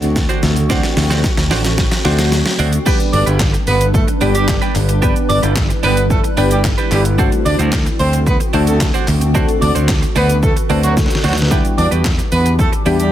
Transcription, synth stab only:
0.00 0.47 A3 medium
0.00 0.47 C4 medium
0.00 0.47 D4 medium
0.00 0.47 F#4 medium
0.70 1.48 A3 medium
0.70 1.48 C4 medium
0.70 1.48 D4 medium
0.70 1.48 F#4 medium
2.05 2.63 A3 medium
2.05 2.63 C4 medium
2.05 2.64 D4 medium
2.05 2.64 F#4 loud
2.86 3.64 G3 medium
2.86 3.64 B3 medium
2.86 3.64 D4 medium
2.86 3.64 G4 medium
2.86 3.64 B4 loud
4.21 4.80 G3 medium
4.21 4.80 B3 medium
4.21 4.80 D4 medium
4.21 4.80 G4 medium
4.21 4.80 D5 medium
5.02 5.80 G3 medium
5.02 5.80 B3 medium
5.02 5.80 D4 medium
5.02 5.80 G4 medium
5.02 5.80 B4 loud
6.37 6.96 G3 medium
6.37 6.96 B3 medium
6.37 6.96 D4 medium
6.37 6.96 G4 medium
6.37 6.96 B4 medium
7.18 7.96 A3 medium
7.18 7.96 C4 medium
7.18 7.96 D4 medium
7.18 7.96 F#4 medium
7.18 7.97 A4 loud
8.53 9.12 A3 medium
8.53 9.12 C4 medium
8.53 9.12 D4 medium
8.53 9.12 F#4 medium
8.53 9.12 A4 medium
9.35 10.13 A3 medium
9.35 10.13 C4 medium
9.35 10.13 D4 medium
9.35 10.13 F#4 medium
9.35 10.13 A4 loud
10.70 11.28 A3 medium
10.70 11.28 C4 medium
10.70 11.28 D4 medium
10.70 11.28 F#4 medium
10.70 11.28 A4 medium
11.51 12.29 G3 medium
11.51 12.29 B3 medium
11.51 12.29 D4 medium
11.51 12.29 E4 medium
11.51 12.29 G4 loud
12.86 13.11 G3 medium
12.86 13.11 B3 medium
12.86 13.11 D4 medium
12.86 13.11 E4 medium
12.86 13.11 G4 medium

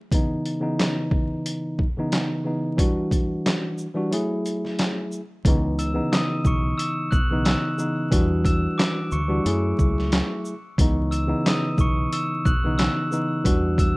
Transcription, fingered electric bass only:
5.45 5.99 C#2 loud
6.45 6.72 B1 medium
7.12 7.54 B1 medium
8.12 8.66 E2 loud
9.12 9.39 D2 medium
9.45 9.72 F#2 loud
9.79 10.21 C#2 medium
10.78 11.33 C#2 loud
11.78 12.05 B1 medium
12.46 12.87 B1 loud
13.45 13.96 E2 loud

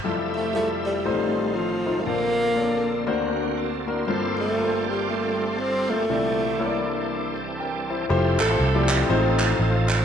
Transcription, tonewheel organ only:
0.05 1.03 F3 medium
0.05 1.03 A3 medium
0.05 1.03 G4 medium
0.05 1.03 E5 medium
1.04 2.04 A2 medium
1.04 2.04 D#3 medium
1.04 2.03 A3 medium
1.04 2.04 C4 soft
1.04 1.12 D#4 soft
1.11 2.07 F4 medium
2.06 3.05 D3 soft
2.06 3.05 A#3 soft
2.06 3.05 C4 soft
2.06 3.05 A4 medium
3.07 4.05 D3 medium
3.07 4.06 A#3 medium
3.07 3.56 C4 medium
3.07 3.14 E4 medium
3.13 3.59 F#4 medium
3.57 3.86 C4 soft
3.57 3.86 A4 medium
3.87 4.36 E4 soft
3.87 4.35 C5 soft
4.08 6.06 G3 medium
4.08 6.05 C4 medium
4.08 6.05 D4 medium
4.08 6.05 F4 soft
4.08 6.05 A4 medium
6.09 8.06 E3 medium
6.09 8.06 G3 soft
6.09 8.06 C4 soft
6.09 8.06 D4 soft
6.09 8.06 A4 medium
8.10 9.08 F3 medium
8.10 9.08 A3 medium
8.10 9.08 C4 medium
8.10 9.08 E4 medium
8.10 9.08 G4 medium
9.10 10.04 F3 medium
9.10 10.04 A3 medium
9.10 10.04 C4 medium
9.10 10.04 D#4 medium
9.10 10.04 A4 medium

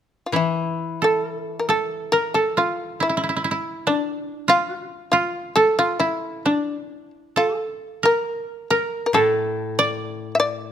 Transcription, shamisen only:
0.26 0.34 F4 soft
0.36 0.99 E4 soft
1.04 1.59 A4 medium
1.59 1.67 A#4 soft
1.70 2.10 A4 medium
2.12 2.33 A#4 medium
2.34 2.55 A4 medium
2.58 2.98 F4 medium
3.03 3.62 E4 medium
3.87 4.46 D4 medium
4.49 5.09 F4 medium
5.12 5.53 F4 medium
5.56 5.77 A4 medium
5.79 5.99 F4 medium
6.00 6.42 E4 medium
6.46 7.10 D4 medium
7.37 8.01 A4 medium
8.05 8.67 A#4 medium
8.70 9.05 A#4 medium
9.06 9.14 A#4 medium
9.14 9.74 A4 medium
9.79 10.31 D5 medium
10.35 10.39 E5 medium
10.40 10.71 D5 medium

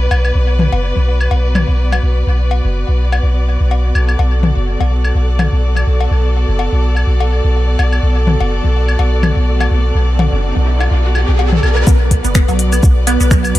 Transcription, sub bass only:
0.11 0.32 B1 medium
0.35 0.69 B1 loud
0.72 0.92 F#1 loud
0.96 1.28 B1 medium
1.31 1.65 B1 medium
1.68 2.00 B1 medium
2.03 2.24 B1 medium
2.27 2.61 B1 medium
2.65 2.84 F#1 loud
2.88 3.20 B1 medium
3.23 3.57 B1 medium
3.60 3.92 B1 medium
3.95 4.16 B1 medium
4.19 4.53 B1 loud
4.56 4.76 F#1 loud
4.81 5.12 B1 medium
5.15 5.49 B1 medium
5.53 5.85 B1 medium
5.87 6.08 B1 medium
6.11 6.45 B1 loud
6.49 6.68 F#1 loud
6.72 7.04 B1 medium
7.07 7.41 B1 medium
7.44 7.76 B1 medium
7.79 8.00 B1 medium
8.03 8.37 B1 loud
8.40 8.60 F#1 loud
8.64 8.96 B1 medium
8.99 9.33 B1 medium
9.36 9.68 B1 medium
9.71 9.92 B1 medium
9.95 10.29 B1 loud
10.32 10.52 F#1 loud
10.56 10.88 B1 medium
10.91 11.25 B1 medium
11.28 11.60 B1 medium
11.63 11.84 B1 medium
11.87 12.21 B1 loud
12.24 12.44 F#1 loud
12.48 12.80 B1 medium
12.83 13.17 B1 medium
13.20 13.52 B1 medium
13.55 13.58 B1 medium

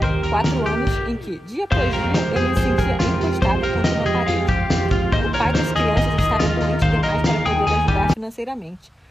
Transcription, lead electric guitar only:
0.04 1.27 A#4 medium
1.72 2.16 F5 medium
2.15 2.55 C5 medium
2.57 2.79 C5 medium
2.79 3.39 A#4 medium
3.42 3.84 C5 loud
3.84 4.28 D#5 loud
4.26 4.87 F5 medium
5.13 5.19 D#5 loud
5.34 5.53 C#5 medium
5.54 5.75 C5 medium
5.76 5.95 D#5 medium
5.97 6.78 D#5 loud
6.82 7.02 F5 loud
7.04 7.25 D#5 medium
7.26 7.47 F5 medium
7.45 7.66 G5 loud
7.67 7.87 G#5 loud
7.88 8.14 G#5 loud

